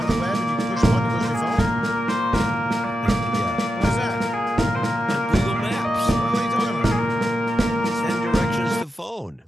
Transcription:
Already playing: bagpipes A#2 A#3
0.01 bagpipes D#5
0.08 bagpipes D5, concert bass drum, snare
0.22 snare
0.34 snare
0.46 snare
0.59 snare
0.77 bagpipes C5
0.83 bagpipes A#4, concert bass drum, snare
1.08 snare
1.21 bagpipes C5, snare
1.27 bagpipes A#4
1.34 bagpipes G#4
1.46 snare
1.58 bagpipes A#4, concert bass drum, snare
1.83 snare
2.08 bagpipes C5, snare
2.33 bagpipes A#4, concert bass drum, snare
2.71 snare
2.84 bagpipes D5
3.06 bagpipes D5 F5, concert bass drum, snare
3.21 snare
3.33 snare
3.46 snare
3.58 snare
3.83 bagpipes A#4, concert bass drum, snare
4.09 snare
4.20 snare
4.34 bagpipes G#4
4.46 snare
4.58 bagpipes A#4, concert bass drum, snare
4.75 bagpipes C5
4.83 bagpipes A#4, snare
5.09 snare
5.33 bagpipes D5, concert bass drum, snare
5.56 bagpipes D5 F5
5.71 snare
5.84 bagpipes D#5
5.96 snare
6.09 bagpipes D5, concert bass drum, snare
6.34 snare
6.59 snare
6.81 bagpipes A#4 F5, concert bass drum, snare
6.92 bagpipes G#4
6.99 bagpipes A#4
7.09 snare
7.21 snare
7.46 snare
7.59 concert bass drum, snare
7.84 snare
8.09 snare
8.26 bagpipes C5
8.34 bagpipes A#4, concert bass drum, snare
8.71 snare

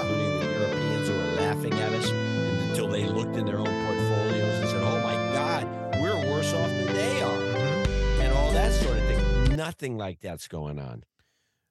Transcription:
Already playing: grand piano C3 G3 C4 E4, lead electric guitar D5
0.09 grand piano D3, analog synth pad F#3 D4 A4
0.41 grand piano A3, lead electric guitar C5
0.73 grand piano D3, lead electric guitar B4
1.07 grand piano A3
1.39 grand piano D3, lead electric guitar A4
1.72 grand piano A3, lead electric guitar F#4
2.04 grand piano A2, analog synth pad A3 C4 B4, lead electric guitar B4
2.37 grand piano E3
2.69 grand piano A3
3.02 grand piano E4
3.34 grand piano C4
3.66 grand piano E4, lead electric guitar A4
3.98 grand piano A2, analog synth pad F4 C5
4.30 grand piano F3, lead electric guitar C5
4.62 grand piano A3, lead electric guitar D5
4.95 grand piano F4
5.28 grand piano C4
5.61 grand piano F4
5.92 grand piano G2, analog synth pad G3 D4 D5, lead electric guitar E5
6.23 grand piano D3, lead electric guitar D5
6.57 grand piano B2
6.89 grand piano G4, lead electric guitar B4
7.23 grand piano D4
7.54 grand piano G4, lead electric guitar C5
7.85 sub bass G1, analog synth pad B2 F3 G4, grand piano G3, lead electric guitar B4, kick, crash
8.17 grand piano D4, lead electric guitar E5, closed hi-hat
8.50 sub bass G1, grand piano G3, closed hi-hat
8.54 lead electric guitar D5
8.81 grand piano D4, snare, closed hi-hat
8.86 lead electric guitar C5
9.14 grand piano G3, closed hi-hat
9.19 lead electric guitar B4
9.45 grand piano D4, kick, closed hi-hat
9.51 lead electric guitar D5

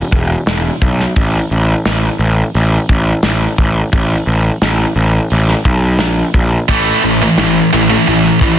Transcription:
0.12 picked electric bass E1, kick
0.47 picked electric bass E1, snare, open hi-hat
0.82 picked electric bass B1, kick
1.00 snare
1.16 picked electric bass A1, kick, open hi-hat
1.51 picked electric bass A1
1.85 picked electric bass A1, snare, open hi-hat
2.19 picked electric bass A1
2.55 picked electric bass A1, open hi-hat
2.89 picked electric bass A1, kick
3.23 picked electric bass A1, snare, open hi-hat
3.58 picked electric bass A1, kick
3.93 picked electric bass A1, kick, open hi-hat
4.27 picked electric bass A1
4.62 picked electric bass A1, snare, open hi-hat
4.96 picked electric bass A1
5.30 picked electric bass A1, open hi-hat
5.48 snare
5.65 picked electric bass B1, kick
5.99 picked electric bass A#1, snare, open hi-hat
6.34 picked electric bass A#1, kick
6.68 picked electric bass A1, distorted electric guitar A2 E3 A3, kick, open hi-hat
7.04 picked electric bass A1, distorted electric guitar A2 E3
7.22 distorted electric guitar A2 E3
7.38 picked electric bass A1, distorted electric guitar A2 E3, snare, open hi-hat
7.73 picked electric bass A1, distorted electric guitar A2 E3
7.90 distorted electric guitar A2 E3
8.07 picked electric bass A1, distorted electric guitar A2 E3, open hi-hat
8.24 snare
8.41 picked electric bass A1, distorted electric guitar A2 E3, kick

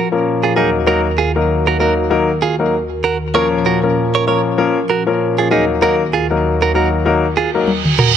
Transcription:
Already playing: analog synth pad A#2 F3 C#4 A#4
0.12 grand piano F3 A#3 C#4 A#4
0.43 clean electric guitar F4 G#4
0.56 analog synth pad D#2 D#3 F#4, grand piano F#3 A#3 D#4 A#4, clean electric guitar D#4 G#4
0.86 grand piano F#3 A#3 D#4 A#4, clean electric guitar F#4 A#4
1.18 clean electric guitar F4 G#4
1.35 grand piano F#3 A#3 D#4 A#4
1.67 clean electric guitar F#4 A#4
1.79 grand piano F#3 A#3 D#4 A#4, clean electric guitar F#4 A#4
2.10 grand piano F#3 A#3 D#4 A#4
2.42 clean electric guitar F4 G#4
2.59 grand piano F#3 A#3 D#4 A#4
3.04 clean electric guitar F#4 A#4
3.34 analog synth pad A#2 F3 C#4, grand piano F3 A#3 C#4 A#4, clean electric guitar A#4 C#5
3.66 clean electric guitar F#4 A#4
3.83 grand piano F3 A#3 C#4 A#4
4.15 clean electric guitar A#4 C#5
4.27 grand piano F3 A#3 C#4 A#4, clean electric guitar A#4 C#5
4.58 grand piano F3 A#3 C#4 A#4
4.90 clean electric guitar F#4 A#4
5.06 grand piano F3 A#3 C#4 A#4
5.38 clean electric guitar F4 G#4
5.51 analog synth pad D#2 D#3 F#4, grand piano F#3 A#3 D#4 A#4, clean electric guitar D#4 G#4
5.81 grand piano F#3 A#3 D#4 A#4, clean electric guitar F#4 A#4
6.13 clean electric guitar F4 G#4
6.30 grand piano F#3 A#3 D#4 A#4
6.62 clean electric guitar F#4 A#4
6.74 grand piano F#3 A#3 D#4 A#4, clean electric guitar F#4 A#4
7.05 grand piano F#3 A#3 D#4 A#4, reverse cymbal
7.37 clean electric guitar F4 G#4
7.54 grand piano F#3 A#3 D#4 A#4
7.67 high tom
7.85 mid tom
7.98 clean electric guitar F#4 A#4, mid tom

